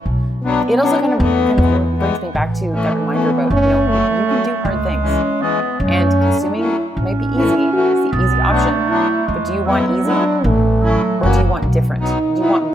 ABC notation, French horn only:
X:1
M:3/4
L:1/16
Q:"Swing" 1/4=156
K:A
V:1 name="French horn"
z4 B,4 C2 D2 | B,8- B,2 z2 | z4 A,4 B,4 | C4 A,6 z2 |
z4 C4 B,4 | C6 D2 E3 z | z4 E4 F4 | z4 D4 E4 |
z4 B,4 D4 | A,8 z4 | [K:B] z4 D4 E2 D2 |]